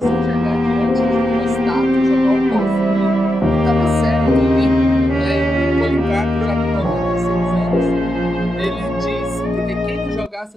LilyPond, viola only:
\new Staff \with { instrumentName = "Viola" } { \time 4/4 \key ees \mixolydian \tempo 4 = 70 g'8 g'2~ g'8 e'4 | g'8 ees'4. g'8 f'8 g'8 bes'8 | des''4 c''4 des''4 ees''4 | }